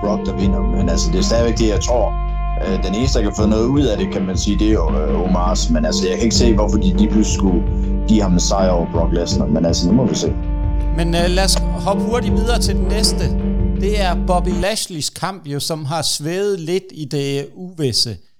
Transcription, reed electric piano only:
0.04 G3 F4 A4
0.09 A#4
0.41 G3 F4 A4
0.45 A#4
3.37 G3 F4 A4
3.42 A#4
3.95 G3 F4 A4
3.99 A#4
5.80 G3 F4 A4
5.85 A#4
6.34 G3 F4 A4
6.38 A#4
6.90 G3 F4
6.95 A4 A#4
9.30 G3 F4 A4
9.34 A#4
9.87 G3 F4 A4
9.91 A#4
11.89 G3 F4 A4
11.94 A#4
12.26 G3 F4 A4
12.30 A#4
12.82 G3 F4
12.87 A4 A#4

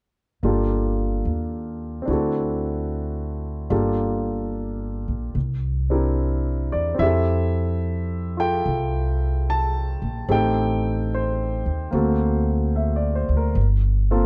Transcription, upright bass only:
0.43 G1
1.25 D#2
2.08 D2
3.70 G1
5.08 A#1
5.35 C2
6.73 E2
6.99 F2
8.66 C2
10.02 A#1
10.29 A1
11.66 D#2
11.93 D2
13.29 D2
13.55 G1

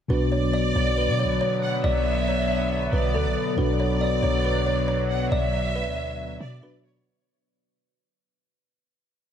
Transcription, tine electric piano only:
0.08 B2 B3 D4 F#4
3.57 B2 B3 D4 F#4
6.62 B2 B3 D4 F#4

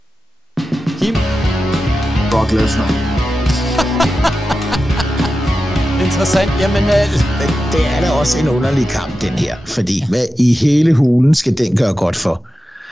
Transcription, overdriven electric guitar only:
1.16 C#2 C#3
1.44 F#2 F#3
1.87 C#2 C#3
2.16 G#2 G#3
2.31 C#2
2.59 C#2 C#3
3.17 B2 B3
4.03 F#2 F#3
4.18 G#2 G#3
4.74 C#2
4.90 C#2 C#3
5.46 F#2 F#3
5.75 C#2 C#3
6.05 F#2 F#3
6.48 C#2 C#3
6.77 G#2 G#3
6.91 C#2
7.19 C#2 C#3
7.77 B2 B3
8.63 F#2 F#3
8.76 G#2 G#3
9.20 B2 B3
9.51 C#2 C#3
9.78 F#2 F#3
10.09 C#3 C#4

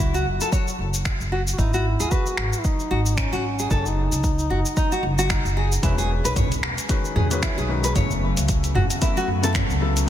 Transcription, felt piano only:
5.82 G#3 C#4 F#4 B4
6.88 D#3 G#3 C#4 F#4 B4
7.30 D#3 G#3 C#4 F#4 B4
7.68 D#3 G#3 C#4 F#4 B4
7.94 C#3 F#3 B3 E4
7.98 A3
9.01 C#3 F#3 A3 B3 E4
9.42 C#3 F#3 A3 B3 E4
9.80 C#3 F#3 B3 E4 A4
10.06 D#3

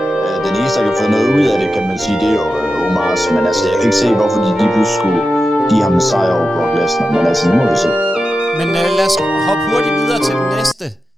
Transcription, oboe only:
Already playing: G4
1.99 A#4
4.07 A4
6.10 G4
7.12 F4
8.17 F4
9.20 G4
10.24 G#4

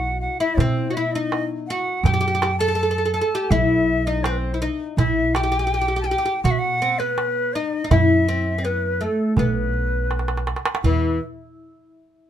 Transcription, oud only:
Already playing: F#4
0.40 E4
0.60 C4
0.90 F#4
0.97 E4
1.15 D#4
1.70 F#4
2.06 G4
2.14 G4
2.21 G4
2.28 G4
2.35 G4
2.43 G4
2.60 A4
2.68 A4
2.75 A4
2.83 A4
2.91 A4
2.98 A4
3.05 A4
3.14 A4
3.21 A4
3.35 G4
3.52 E4
4.07 D#4
4.25 C4
4.54 E4
4.62 D#4
4.98 E4
5.36 G4
5.43 G4
5.52 G4
5.59 G4
5.67 G4
5.74 G4
5.81 G4
5.88 G4
5.96 G4
6.04 G4
6.11 G4
6.18 G4
6.26 G4
6.45 F#4
6.82 C4
7.00 B3
7.55 D#4
7.84 D#4
7.91 E4
8.29 C4
8.58 C4
8.65 B3
9.01 A3
9.39 B3
10.84 E3

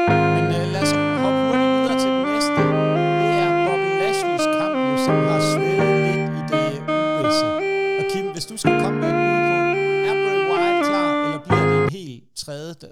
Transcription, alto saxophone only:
0.10 F4
0.82 D4
1.17 C4
1.53 C4
1.89 C4
2.24 D4
2.72 D#4
2.96 F4
3.67 G4
4.23 F4
4.39 D#4
4.74 C4
5.10 D#4
5.57 G4
5.81 G4
6.52 D#4
6.88 D#4
7.24 D#4
7.59 G4
8.67 F4
9.02 F4
9.74 G4
10.57 F4
10.81 D4
11.52 G#4

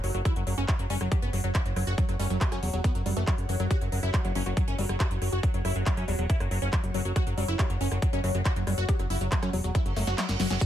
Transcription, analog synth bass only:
0.04 F#1
0.14 F#1
0.36 F#1
0.47 F#1
0.58 F#1
0.79 F#1
0.90 F#1
1.01 F#1
1.22 F#1
1.33 F#1
1.44 F#1
1.66 F#1
1.76 F#1
1.87 F#1
2.09 F#1
2.19 F#1
2.30 F#1
2.52 F#2
2.63 E1
2.73 E1
2.95 F#1
3.06 F#1
3.17 F#1
3.38 F#1
3.49 F#1
3.60 F#1
3.81 F#1
3.92 F#1
4.03 F#1
4.25 F#1
4.35 F#1
4.46 F#1
4.68 F#1
4.79 F#1
4.89 F#1
5.11 F#1
5.22 F#1
5.32 F#1
5.54 F#1
5.65 F#1
5.76 F#1
5.97 F#2
6.08 E1
6.19 E1
6.40 F#1
6.51 F#1
6.62 F#1
6.84 F#1
6.94 F#1
7.05 F#1
7.27 F#1
7.38 F#1
7.48 F#1
7.70 F#1
7.81 F#1
7.91 F#1
8.13 F#1
8.24 F#1
8.35 F#1
8.56 F#1
8.67 F#1
8.78 F#1
8.99 F#1
9.10 F#1
9.21 F#1
9.43 F#2
9.53 E1
9.64 E1
9.86 F#1
9.96 F#1
10.07 F#1
10.29 F#1
10.40 F#1
10.50 F#1

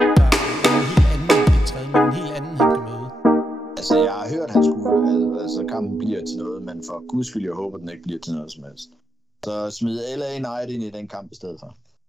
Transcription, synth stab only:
0.00 B3 D#4 G#4
0.64 B3 D#4 G#4
1.29 B3 D#4 G#4
1.94 B3 D#4 G#4
2.59 A#3 D#4 G4
3.25 A#3 D#4 G4
3.90 A#3 D#4 A#4
4.55 A#3 D#4 G4
4.85 B3 D#4
4.91 G#4

